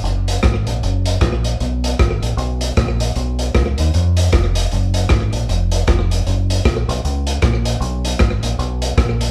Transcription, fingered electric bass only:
X:1
M:4/4
L:1/8
Q:"Swing" 1/4=155
K:F#
V:1 name="Fingered electric bass" clef=bass
F,,,2 G,,, A,,, F,,,2 A,,,2 | B,,,2 G,,, A,,, B,,,2 A,,,2 | B,,,2 C,, D,, E,,2 E,,,2 | F,,,2 G,,, A,,, E,,,2 E,,,2 |
F,,,2 A,,, B,,, C,,2 A,,,2 | B,,,2 G,,, A,,, B,,,2 A,,,2 |]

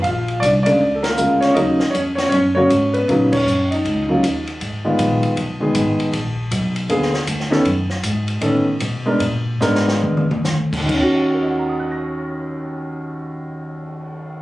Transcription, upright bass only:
X:1
M:4/4
L:1/8
Q:"Swing" 1/4=158
K:Ebm
V:1 name="Upright bass" clef=bass
B,,,2 =C,,2 ^C,,2 =D,,2 | E,,2 F,,2 G,,2 A,,2 | B,,2 G,,2 D,,2 E,,2 | A,,,2 B,,, z C,,2 A,,, z |
B,,,2 C,,2 E,,2 =D,,2 | ^F,,2 A,,2 =A,,2 =B,,2 | B,,2 A,,2 F,,2 =D,,2 | E,,8- |
E,,8 |]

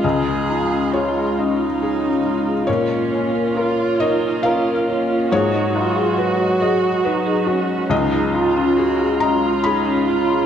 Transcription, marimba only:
X:1
M:3/4
L:1/16
Q:1/4=69
K:Dbmix
V:1 name="Marimba"
D A F D z A D z d D z A | B f d B z f B z b B z f | A e c A z e A z g A z e | D A F D z A D z d D z A |]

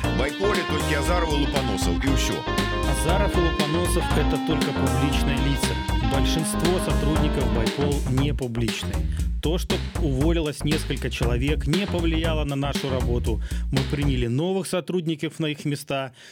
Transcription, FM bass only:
X:1
M:4/4
L:1/16
Q:"Swing 16ths" 1/4=118
K:Eblyd
V:1 name="FM bass" clef=bass
B,,,2 z B,,, z F,, E,,4 z2 C,,2 G,,,2 | _A,,, z2 G,,, A,,,2 C,,2 _D,,2 D,,2 z F,, A,,, =A,,, | B,,,2 z B,,, z F,, E,,4 z2 C,,2 G,,,2 | _A,,, z2 G,,, A,,,2 C,,2 F,,, z F,,, G,,, z F,, z =A,,, |
B,,,2 z B,,, z F,, E,,4 z2 C,,2 G,,,2 | _A,,, z2 G,,, A,,,2 C,,2 _D,,2 D,,2 z F,, A,,, =A,,, | B,,,2 z B,,, z F,, E,,4 z2 C,,2 G,,,2 |]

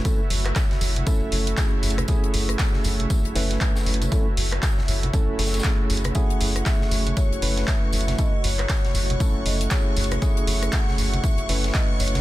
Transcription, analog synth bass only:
X:1
M:4/4
L:1/16
Q:"Swing 16ths" 1/4=118
K:F#m
V:1 name="Analog synth bass" clef=bass
z2 F,,,2 z2 F,,,2 z F,,, F,,,2 z2 F,,,2 | z2 F,,,2 z2 F,,,2 z F,,, F,,,2 z2 F,,,2 | z2 F,,,2 z2 F,,,2 z F,,, F,,,2 z2 F,,,2 | z2 F,,,2 z2 F,,,2 z F,,, F,,,2 z2 F,,,2 |
z2 F,,,2 z2 F,,,2 z F,,, F,,,2 z2 F,,,2 | z2 F,,,2 z2 F,,,2 z F,,, F,,,2 z2 F,,,2 |]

